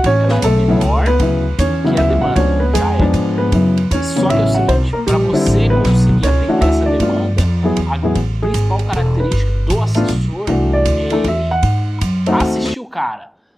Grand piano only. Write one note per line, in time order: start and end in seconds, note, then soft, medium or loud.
0.06 0.29 C#4 medium
0.06 0.28 C#5 loud
0.31 0.43 B3 medium
0.31 0.43 B4 medium
0.44 1.04 A3 medium
0.44 1.09 A4 medium
0.68 0.80 C#3 medium
0.68 0.81 F#3 medium
0.68 0.81 B3 medium
0.68 0.81 E4 medium
1.07 1.20 B3 medium
1.07 1.56 B4 medium
1.20 1.42 C#3 medium
1.20 1.43 F#3 medium
1.20 1.43 B3 medium
1.20 1.43 E4 medium
1.59 1.96 C#4 medium
1.59 1.95 C#5 medium
1.84 2.34 C#3 medium
1.84 2.34 F#3 medium
1.84 2.35 B3 medium
1.84 1.98 E4 medium
1.97 2.22 E4 medium
1.97 2.23 E5 medium
2.22 2.36 F#4 medium
2.22 2.36 F#5 medium
2.36 2.59 F3 medium
2.36 2.59 G#3 soft
2.36 2.60 B3 medium
2.36 2.60 C#4 medium
2.36 2.60 D4 medium
2.36 2.62 C#5 loud
2.60 2.75 B3 medium
2.60 2.75 B4 medium
2.74 2.99 G#3 medium
2.74 3.40 G#4 medium
3.00 3.50 F3 medium
3.00 3.50 G#3 medium
3.00 3.39 B3 medium
3.00 3.51 D4 medium
3.38 3.53 B3 medium
3.38 3.93 B4 medium
3.53 3.75 C#3 medium
3.53 3.75 F#3 medium
3.53 3.76 B3 medium
3.53 3.76 E4 medium
3.92 4.16 C#4 medium
3.92 4.28 C#5 medium
4.16 4.66 C#3 medium
4.16 4.66 F#3 medium
4.16 4.67 B3 medium
4.16 4.67 C#4 medium
4.30 4.54 E4 medium
4.30 4.55 E5 medium
4.55 4.69 F#4 medium
4.55 4.69 F#5 medium
4.68 4.76 C4 medium
4.68 4.74 C5 medium
4.93 5.00 A#3 medium
4.93 4.98 A#4 medium
5.07 5.32 G3 medium
5.07 5.66 G4 medium
5.33 5.82 D3 medium
5.33 5.83 G3 medium
5.33 5.83 C4 medium
5.33 5.83 E4 medium
5.70 6.21 B3 medium
5.70 6.25 B4 loud
6.23 6.60 C#4 medium
6.23 6.63 C#5 medium
6.48 6.98 E3 medium
6.48 6.98 A3 medium
6.48 6.86 D4 medium
6.48 6.99 F#4 medium
6.61 6.86 E4 medium
6.61 6.85 E5 medium
6.86 7.00 D4 medium
6.86 7.73 D5 medium
7.00 7.23 A3 medium
7.00 7.23 B3 medium
7.00 7.23 D4 medium
7.00 7.24 F4 medium
7.63 7.76 F#3 medium
7.63 7.76 B3 medium
7.63 7.77 E4 medium
7.63 7.77 G#4 medium
8.03 8.15 A2 medium
8.03 8.15 F#3 medium
8.03 8.16 B3 medium
8.03 8.16 E4 medium
8.03 8.16 G#4 medium
8.42 8.91 G#4 medium
8.96 9.19 A4 medium
9.20 9.68 B4 medium
9.95 10.08 A3 medium
9.95 10.08 B3 medium
9.95 10.08 D4 medium
9.95 10.09 F4 medium
10.47 11.06 E3 medium
10.47 11.06 A3 medium
10.47 11.07 D4 medium
10.47 11.07 F#4 medium
10.73 11.22 D5 medium
11.11 11.24 E3 medium
11.11 11.24 A3 medium
11.11 11.24 D4 medium
11.11 11.24 A4 medium
11.28 11.51 E5 medium
11.51 11.99 F#5 loud
12.27 12.74 A3 medium
12.27 12.74 C4 medium
12.27 12.74 D#4 medium
12.27 12.74 F#4 medium